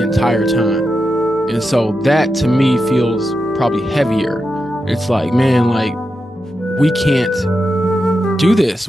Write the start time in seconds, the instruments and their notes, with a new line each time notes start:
Already playing: harp G3 B3 C4 D4 E4
0.07 harp A1, alto flute C5
0.28 harp E4
0.47 harp D4
0.67 harp E4
0.86 harp C4, alto flute A4
1.05 harp D4
1.24 harp C4
1.44 harp G3
1.62 harp C4, alto flute G4
1.82 harp E4
2.01 harp D4
2.20 harp G3
2.39 harp A1, alto flute A4
2.59 harp E4
2.78 harp D4
2.98 harp E4
3.18 harp C4, alto flute G4
3.38 harp D4
3.59 harp C4
3.79 harp G3
4.00 harp D2, alto flute E4
4.19 harp D4
4.40 harp C4, alto flute D4
4.62 harp D4
4.82 harp G2, alto flute B3
5.04 harp D4
5.24 harp C4
5.46 harp D4
5.68 harp A3
5.91 harp B3
6.12 harp A3
6.35 harp F#3
6.57 harp A3, alto flute B4
6.79 harp D4
7.01 harp B3
7.22 harp F#3
7.42 harp G2, alto flute A4
7.83 harp F#3
8.23 harp B3, alto flute G4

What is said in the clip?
entire time, and so that to me feels probably heavier. It's like, man, like we can't do this.